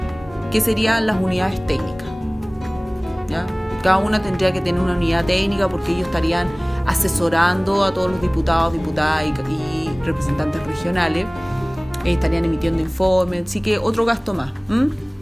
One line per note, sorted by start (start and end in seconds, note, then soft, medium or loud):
0.00 0.48 D#2 medium
0.00 0.54 D#3 medium
0.00 0.38 A#3 soft
0.00 0.39 C#4 medium
0.00 0.30 F#4 medium
0.00 0.39 F#4 medium
0.28 0.82 F4 medium
0.42 0.79 A#3 medium
0.42 0.79 C#4 medium
0.56 1.03 A#1 medium
0.56 1.09 A#2 medium
0.83 1.00 A#3 medium
0.83 1.00 C#4 medium
0.83 1.09 D#4 medium
0.83 1.00 F#4 medium
1.11 1.58 A#1 medium
1.11 1.64 D#3 medium
1.11 1.48 A#3 medium
1.11 1.48 C#4 medium
1.11 1.18 F4 medium
1.11 1.49 F#4 medium
1.27 1.32 F#4 medium
1.39 1.51 G#4 medium
1.51 1.75 A#3 medium
1.51 1.75 C#4 medium
1.51 1.75 F#4 medium
1.65 2.01 D#2 medium
1.65 2.18 A#2 soft
1.65 1.92 C5 medium
1.80 2.03 A#3 medium
1.80 2.03 C#4 medium
1.80 2.03 F#4 medium
2.05 2.18 D#2 medium
2.05 2.57 C4 medium
2.05 2.57 F#4 medium
2.05 2.57 B4 medium
2.21 2.67 D2 medium
2.21 2.73 D3 medium
2.41 2.50 G#4 medium
2.49 3.02 F#4 medium
2.60 2.98 C4 medium
2.60 2.98 F#4 medium
2.60 2.98 B4 medium
2.75 3.22 A1 medium
2.75 3.27 A2 medium
3.02 3.26 C4 medium
3.02 3.16 E4 medium
3.02 3.26 F#4 soft
3.02 3.26 B4 medium
3.17 3.23 F#4 medium
3.29 3.76 A1 medium
3.29 3.82 D3 medium
3.29 3.67 C4 medium
3.29 3.67 F#4 soft
3.29 4.14 A4 medium
3.29 3.67 B4 medium
3.69 3.93 C4 medium
3.69 3.94 F#4 medium
3.69 3.94 B4 medium
3.85 4.20 D2 medium
3.85 4.37 A2 medium
3.99 4.22 C4 soft
3.99 4.22 F#4 medium
3.99 4.22 B4 medium
4.13 4.43 G#4 medium
4.24 4.37 C2 medium
4.24 4.75 G#3 medium
4.24 4.76 C4 medium
4.24 4.76 F4 medium
4.40 4.86 C#2 medium
4.40 4.92 C#3 medium
4.40 4.67 F#4 medium
4.67 5.22 F4 medium
4.79 5.17 G#3 medium
4.79 5.17 C4 medium
4.79 5.17 F4 medium
4.94 5.41 G#1 medium
4.94 5.46 G#2 soft
5.21 5.44 G#3 medium
5.21 5.44 C4 soft
5.21 5.50 D#4 medium
5.21 5.45 F4 medium
5.49 5.96 G#1 medium
5.49 6.01 C#3 soft
5.49 5.74 G#3 soft
5.49 5.75 C4 soft
5.49 5.65 F4 medium
5.49 5.75 F4 medium
5.63 5.76 F#4 medium
5.75 6.02 G#4 medium
5.88 6.12 G#3 medium
5.88 6.12 C4 medium
5.88 6.12 F4 medium
6.03 6.38 C#2 medium
6.03 6.56 G#2 soft
6.03 6.29 C5 medium
6.18 6.41 G#3 medium
6.18 6.41 C4 medium
6.18 6.41 F4 medium
6.30 6.56 A4 medium
6.43 6.55 C#3 medium
6.43 6.94 G#3 medium
6.43 6.95 A#3 medium
6.43 6.95 E4 medium
6.58 7.05 C2 medium
6.58 7.10 C3 medium
6.58 6.83 F4 medium
6.85 7.41 E4 medium
6.98 7.35 G#3 medium
6.98 7.35 A#3 medium
6.98 7.36 E4 medium
7.13 7.59 G2 medium
7.13 7.65 G2 soft
7.39 7.63 G#3 medium
7.39 7.63 A#3 soft
7.39 7.69 D4 medium
7.39 7.63 E4 medium
7.67 8.13 G2 medium
7.67 8.20 C3 medium
7.67 7.93 G#3 soft
7.67 7.94 A#3 medium
7.67 7.83 E4 medium
7.67 7.94 E4 medium
7.82 7.96 A4 medium
7.94 8.22 A#4 medium
8.07 8.44 G#3 medium
8.07 8.45 A#3 medium
8.07 8.45 E4 medium
8.22 8.57 C2 medium
8.22 8.74 G2 medium
8.22 8.34 C5 medium
8.49 8.72 G#3 medium
8.49 8.72 A#3 medium
8.49 8.73 E4 medium
8.62 8.74 E2 medium
8.77 9.23 F2 medium
8.77 9.29 F3 medium
8.77 9.03 C4 medium
8.77 9.03 D#4 medium
8.77 9.03 G#4 medium
9.05 9.60 G#4 medium
9.16 9.54 C4 medium
9.16 9.54 D#4 medium
9.16 9.54 G#4 medium
9.31 9.77 C2 medium
9.31 9.83 C3 medium
9.58 9.74 C4 medium
9.58 9.75 D#4 soft
9.58 9.85 F#4 medium
9.58 9.75 G#4 medium
9.86 10.32 C2 medium
9.86 10.38 F3 medium
9.86 10.12 C4 soft
9.86 10.12 D#4 soft
9.86 9.92 G#4 medium
9.86 10.12 G#4 medium
10.00 10.13 A#4 medium
10.12 10.42 C5 medium
10.25 10.49 C4 medium
10.25 10.49 D#4 medium
10.25 10.49 G#4 medium
10.40 10.75 F2 medium
10.40 10.92 C3 soft
10.40 10.66 D#5 medium
10.54 10.77 C4 medium
10.54 10.77 D#4 medium
10.54 10.77 G#4 medium
10.67 10.93 A4 medium
10.80 10.92 F3 medium
10.80 11.31 C4 medium
10.80 11.31 D#4 medium
10.80 11.31 A4 medium
10.95 11.41 F2 medium
10.95 11.47 F3 medium
10.95 11.23 F#4 medium
11.21 11.76 F4 medium
11.34 11.72 C4 medium
11.34 11.72 D#4 medium
11.34 11.72 A4 medium
11.49 11.96 C2 medium
11.49 12.01 C3 medium
11.76 11.99 C4 soft
11.76 11.82 D#4 medium
11.76 12.00 D#4 medium
11.76 12.00 A4 medium
11.89 12.05 F4 medium
12.04 12.27 C2 medium
12.04 12.56 F3 medium
12.04 12.29 C4 medium
12.04 12.30 D#4 soft
12.04 12.84 A4 medium
12.04 12.30 A4 medium
12.30 12.55 D#1 medium
12.43 12.67 C4 medium
12.43 12.67 D#4 medium
12.43 12.67 A4 medium
12.58 12.83 F1 medium
12.58 12.84 C3 soft
12.72 12.84 C4 medium
12.72 12.84 D#4 medium
12.72 12.84 A4 medium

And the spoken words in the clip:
que serían las unidades técnicas. ¿ya? Cada una tendría que tener una unidad técnica porque ellos estarían asesorando a todos los diputados, diputadas y, representantes regionales, estarían emitiendo informes, así que otro gasto más.